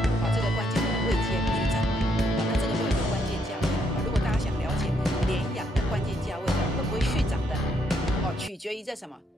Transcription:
0.00 0.14 A1 medium
0.00 2.88 C#4 medium
0.00 2.87 E4 medium
0.00 2.88 A4 medium
0.00 2.87 C#5 medium
0.04 1.84 A2 medium
0.04 kick loud
0.04 open hi-hat medium
0.21 0.37 A1 loud
0.25 0.41 E5 medium
0.39 0.55 A1 medium
0.39 2.19 A3 medium
0.39 0.61 B5 loud
0.39 open hi-hat medium
0.61 0.77 A5 loud
0.75 1.22 A1 medium
0.75 2.17 A3 medium
0.75 2.54 C#4 medium
0.75 1.12 B5 loud
0.75 snare loud
0.75 open hi-hat medium
0.75 tambourine loud
1.11 1.81 E4 medium
1.11 1.83 A4 medium
1.11 1.83 A5 loud
1.11 kick medium
1.11 open hi-hat medium
1.29 1.45 F#1 medium
1.47 1.93 F#1 loud
1.47 2.18 E4 medium
1.47 2.91 A4 medium
1.47 kick medium
1.65 kick medium
1.82 2.90 E4 medium
1.82 2.91 A4 medium
1.82 kick medium
2.01 2.32 A1 medium
2.01 kick medium
2.19 2.90 A3 medium
2.19 2.91 E4 medium
2.19 kick medium
2.19 tambourine loud
2.38 snare medium
2.55 2.91 C#4 medium
2.55 kick loud
2.74 snare medium
2.90 3.07 B0 medium
2.90 3.07 B1 loud
2.90 5.74 D4 medium
2.90 5.73 F#4 medium
2.90 5.74 B4 medium
2.90 5.73 D5 medium
2.90 kick loud
2.90 crash loud
2.90 crash medium
3.08 3.41 B0 medium
3.08 3.37 B1 medium
3.27 tambourine medium
3.45 tambourine soft
3.62 3.79 F#1 medium
3.62 3.79 F#2 loud
3.62 snare loud
3.62 tambourine loud
3.62 crash medium
3.79 3.96 B0 medium
3.79 3.96 B1 medium
3.98 4.14 B0 medium
3.98 4.14 B1 medium
3.98 tambourine medium
4.15 4.32 B0 medium
4.15 4.32 B1 loud
4.15 kick loud
4.33 4.67 B0 medium
4.33 4.62 B1 medium
4.33 kick medium
4.33 crash medium
4.52 tambourine soft
4.69 4.86 C#1 medium
4.69 4.86 C#2 loud
4.69 tambourine medium
4.87 5.20 B0 medium
4.87 5.15 B1 medium
4.87 tambourine soft
5.05 snare loud
5.05 tambourine medium
5.05 crash medium
5.23 5.39 B0 medium
5.23 5.40 B1 loud
5.23 kick loud
5.23 tambourine soft
5.41 snare soft
5.41 tambourine soft
5.59 tambourine medium
5.75 5.93 B0 medium
5.75 5.93 B1 loud
5.75 8.48 F#4 medium
5.75 8.48 B4 medium
5.75 8.48 D5 medium
5.75 kick loud
5.75 tambourine soft
5.75 crash medium
5.94 6.27 B0 medium
5.94 6.23 B1 medium
6.13 tambourine medium
6.30 tambourine soft
6.48 6.64 F#1 medium
6.48 6.65 F#2 loud
6.48 snare loud
6.48 tambourine loud
6.48 crash medium
6.65 6.81 B0 medium
6.65 6.82 B1 medium
6.82 6.99 B0 medium
6.82 7.00 B1 medium
6.82 tambourine medium
7.01 7.18 B0 medium
7.01 7.18 B1 loud
7.01 kick loud
7.19 7.52 B0 medium
7.19 7.48 B1 medium
7.19 kick medium
7.19 crash medium
7.38 tambourine soft
7.54 7.72 C#1 loud
7.54 7.71 C#2 loud
7.54 tambourine medium
7.73 8.06 B0 medium
7.73 8.01 B1 medium
7.90 snare loud
7.90 tambourine medium
7.90 crash medium
8.08 8.25 B0 medium
8.08 8.25 B1 loud
8.08 kick loud
8.08 tambourine soft
8.27 tambourine soft
8.45 tambourine medium

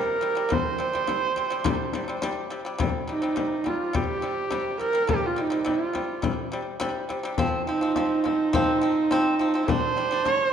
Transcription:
0.00 0.15 C3 medium
0.00 0.16 G3 loud
0.00 0.55 A#4 medium
0.21 0.33 C3 medium
0.21 0.33 G3 medium
0.35 0.47 C3 medium
0.35 0.48 G3 medium
0.49 0.72 C3 medium
0.49 0.73 G3 medium
0.49 frame drum medium
0.53 2.24 C5 medium
0.78 0.90 C3 medium
0.78 0.91 G3 medium
0.93 1.05 C3 medium
0.93 1.06 G3 medium
0.93 frame drum soft
1.07 1.30 C3 medium
1.07 1.31 G3 medium
1.07 frame drum medium
1.36 1.48 C3 medium
1.36 1.48 G3 medium
1.36 frame drum soft
1.50 1.62 C3 medium
1.50 1.63 G3 medium
1.64 1.88 C3 loud
1.64 1.88 G3 loud
1.64 frame drum medium
1.93 2.05 C3 medium
1.93 2.06 G3 medium
1.93 frame drum medium
2.08 2.19 C3 medium
2.08 2.20 G3 medium
2.08 frame drum soft
2.22 2.45 C3 loud
2.22 2.46 G3 loud
2.22 frame drum medium
2.50 2.62 C3 medium
2.50 2.63 G3 medium
2.65 2.77 C3 medium
2.65 2.77 G3 medium
2.78 3.02 C3 loud
2.78 3.03 G3 loud
2.78 frame drum medium
3.07 3.19 C3 medium
3.07 3.20 G3 medium
3.07 3.69 D#4 medium
3.07 frame drum soft
3.22 3.34 C3 medium
3.22 3.34 G3 medium
3.36 3.59 C3 medium
3.36 3.60 G3 medium
3.36 frame drum medium
3.64 3.88 C3 medium
3.64 3.89 G3 medium
3.64 3.97 F4 medium
3.64 frame drum medium
3.93 4.17 C3 medium
3.93 4.17 G3 loud
3.93 4.80 G4 medium
3.93 frame drum medium
4.22 4.45 C3 medium
4.22 4.46 G3 medium
4.22 frame drum soft
4.51 4.74 C3 medium
4.51 4.75 G3 loud
4.51 frame drum soft
4.79 4.91 C3 medium
4.79 4.92 G3 medium
4.79 5.11 A#4 medium
4.79 frame drum soft
4.93 5.05 C3 medium
4.93 5.06 G3 medium
5.07 5.31 C3 medium
5.07 5.32 G3 medium
5.07 5.28 G4 medium
5.07 frame drum medium
5.26 5.43 F4 medium
5.36 5.48 C3 medium
5.36 5.49 G3 medium
5.36 frame drum soft
5.41 5.71 D#4 medium
5.50 5.62 C3 medium
5.50 5.63 G3 medium
5.64 5.88 C3 medium
5.64 5.89 G3 medium
5.64 frame drum medium
5.70 6.25 F4 medium
5.93 6.17 C3 medium
5.93 6.18 G3 medium
5.93 frame drum soft
6.22 6.46 C3 medium
6.22 6.46 G3 loud
6.22 frame drum medium
6.52 6.75 C3 medium
6.52 6.76 G3 medium
6.52 frame drum soft
6.80 7.03 C3 loud
6.80 7.04 G3 loud
6.80 frame drum medium
7.09 7.21 C3 medium
7.09 7.21 G3 medium
7.09 frame drum soft
7.23 7.35 C3 medium
7.23 7.36 G3 medium
7.38 7.61 F3 medium
7.38 7.62 C4 loud
7.38 frame drum medium
7.67 7.79 F3 medium
7.67 7.79 C4 medium
7.67 9.70 D#4 medium
7.67 frame drum soft
7.81 7.93 F3 medium
7.81 7.93 C4 medium
7.96 8.19 F3 medium
7.96 8.19 C4 medium
7.96 frame drum medium
8.24 8.47 F3 medium
8.24 8.48 C4 medium
8.24 frame drum medium
8.53 8.76 F3 loud
8.53 8.77 C4 loud
8.53 frame drum medium
8.81 9.05 F3 medium
8.81 9.05 C4 medium
8.81 frame drum soft
9.11 9.34 F3 loud
9.11 9.34 C4 loud
9.11 frame drum medium
9.39 9.51 F3 medium
9.39 9.52 C4 medium
9.39 frame drum soft
9.54 9.65 F3 medium
9.54 9.66 C4 medium
9.68 9.91 G3 medium
9.68 9.92 D4 medium
9.68 10.30 C5 loud
9.68 frame drum medium
9.97 10.08 G3 medium
9.97 10.09 D4 medium
9.97 frame drum soft
10.11 10.23 G3 medium
10.11 10.23 D4 medium
10.25 10.49 G3 medium
10.25 10.49 D4 medium
10.25 frame drum medium
10.30 10.47 C#5 loud
10.47 10.53 C5 loud

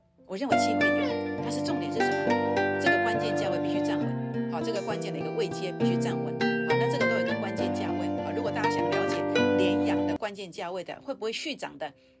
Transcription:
0.50 2.24 G2 medium
0.50 1.95 B3 medium
0.50 1.08 D4 medium
0.50 0.79 F4 medium
0.50 0.79 F5 medium
0.80 1.67 F4 medium
0.80 1.08 D5 medium
1.08 1.96 D4 medium
1.08 1.94 A#4 medium
1.38 3.13 D3 medium
1.68 2.26 F4 medium
1.96 2.11 B3 medium
1.96 2.27 G4 medium
2.11 2.26 D4 soft
2.25 4.00 G2 medium
2.25 4.01 B3 medium
2.25 2.85 D4 medium
2.25 2.56 F4 medium
2.30 2.57 A#4 medium
2.57 4.01 F4 medium
2.57 2.85 G4 medium
2.86 3.43 D4 medium
2.86 4.01 F4 medium
3.14 4.03 D3 medium
3.44 3.73 D4 medium
3.74 4.00 D4 medium
4.01 4.91 C3 medium
4.01 4.33 A#3 medium
4.34 5.79 A#3 medium
4.61 4.75 E4 medium
4.75 5.19 G4 medium
4.90 7.54 E3 medium
5.20 5.51 G4 medium
5.51 5.81 G4 medium
5.80 6.69 C3 medium
5.80 6.39 A#3 medium
5.80 6.10 G4 medium
6.11 7.60 G4 medium
6.40 7.55 A#3 medium
6.40 6.69 G4 medium
6.70 6.99 C3 medium
6.70 6.99 A#4 medium
6.99 7.28 A#2 medium
6.99 7.31 C5 medium
7.29 7.59 A2 medium
7.29 8.59 D5 medium
7.58 9.37 G2 medium
7.58 9.38 B3 medium
7.58 8.18 D4 medium
7.58 7.88 F4 medium
7.88 8.78 F4 medium
8.18 9.07 D4 medium
8.46 10.16 D3 medium
8.64 8.92 A#4 medium
8.79 9.39 F4 medium
8.92 9.35 G4 medium
9.08 9.38 D4 medium
9.35 10.16 G2 medium
9.35 10.16 B3 medium
9.35 9.96 D4 medium
9.35 9.66 F4 medium
9.35 10.16 B4 medium
9.67 10.16 F4 medium
9.97 10.16 D4 medium

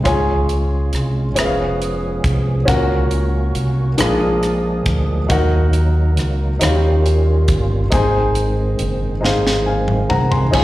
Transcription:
0.00 2.64 G#3 medium
0.00 3.94 C#4 soft
0.00 1.25 F4 medium
0.04 0.89 C#2 medium
0.04 1.33 C#4 medium
0.04 1.35 F4 medium
0.04 1.26 G#4 medium
0.04 1.26 C#5 medium
0.04 1.27 G#5 medium
0.04 kick medium
0.04 closed hi-hat medium
0.49 closed hi-hat soft
0.93 1.37 C2 medium
0.93 cross-stick soft
0.93 closed hi-hat soft
1.35 2.20 F1 medium
1.35 2.65 F3 soft
1.35 2.66 B3 soft
1.35 2.57 C#4 medium
1.35 2.66 G#4 medium
1.35 2.57 G#4 medium
1.35 2.58 B4 medium
1.35 closed hi-hat medium
1.39 1.44 E5 medium
1.39 cross-stick medium
1.45 2.61 F5 medium
1.82 closed hi-hat soft
2.24 2.64 C2 medium
2.24 kick medium
2.24 closed hi-hat soft
2.65 3.51 C#2 medium
2.65 3.95 A#2 medium
2.65 3.97 A#3 medium
2.65 3.87 C#4 medium
2.65 3.88 F#4 medium
2.65 3.97 F#4 medium
2.65 3.88 A#4 medium
2.65 3.89 F#5 medium
2.65 kick medium
2.65 closed hi-hat medium
3.11 closed hi-hat soft
3.55 3.96 C2 medium
3.55 closed hi-hat soft
3.98 4.82 A#1 medium
3.98 5.26 A#2 medium
3.98 5.28 F3 medium
3.98 5.28 G#3 soft
3.98 7.87 A#3 soft
3.98 5.19 D4 medium
3.98 5.28 D4 soft
3.98 5.28 G#4 medium
3.98 5.19 G#4 medium
3.98 5.19 A#4 medium
3.98 5.20 F5 medium
3.98 cross-stick medium
3.98 closed hi-hat medium
4.43 cross-stick soft
4.43 closed hi-hat soft
4.86 5.26 D2 medium
4.86 kick medium
4.86 closed hi-hat soft
5.28 6.18 D#2 medium
5.28 6.57 D#3 medium
5.28 6.59 F#3 soft
5.28 6.49 D#4 medium
5.28 6.59 D#4 medium
5.28 6.50 F#4 medium
5.28 6.51 A#4 medium
5.28 6.51 F#5 medium
5.28 kick medium
5.28 closed hi-hat medium
5.73 closed hi-hat soft
6.17 6.58 C#2 medium
6.17 cross-stick soft
6.17 closed hi-hat soft
6.59 7.44 D#2 medium
6.59 7.88 D#3 medium
6.59 10.50 D#3 medium
6.59 7.91 G3 medium
6.59 7.91 C#4 soft
6.59 7.80 D#4 medium
6.59 7.91 F4 medium
6.59 6.67 F#4 soft
6.59 7.81 C#5 medium
6.59 7.82 F5 medium
6.59 cross-stick medium
6.59 closed hi-hat medium
6.66 7.84 G4 medium
7.06 closed hi-hat soft
7.48 7.88 G1 medium
7.48 kick medium
7.48 closed hi-hat soft
7.90 8.75 G#1 medium
7.90 9.19 G#2 medium
7.90 10.50 G#3 soft
7.90 10.50 C4 medium
7.90 9.11 D#4 medium
7.90 9.12 G#4 medium
7.90 9.12 C5 medium
7.90 9.13 G#5 medium
7.90 kick medium
7.90 closed hi-hat medium
8.35 closed hi-hat soft
8.79 9.23 F#1 medium
8.79 closed hi-hat soft
9.21 10.06 G#1 medium
9.21 10.42 D#4 medium
9.21 10.42 G#4 medium
9.21 10.43 C5 medium
9.21 9.66 F5 medium
9.21 snare soft
9.47 snare soft
9.66 10.08 F5 soft
9.66 10.07 G#5 soft
9.88 mid tom medium
10.09 10.50 C2 medium
10.09 10.30 F#5 soft
10.09 10.30 A#5 medium
10.09 floor tom medium
10.31 10.53 G#5 soft
10.31 10.64 C6 soft
10.31 floor tom medium
10.51 10.64 C#2 medium
10.51 10.64 F3 medium
10.51 10.64 G#3 soft
10.51 10.64 C#4 medium
10.51 10.58 D#4 medium
10.51 10.64 G#4 medium
10.51 10.64 C#5 medium
10.51 10.64 G#5 medium
10.51 kick medium
10.51 crash medium
10.58 10.64 F4 medium

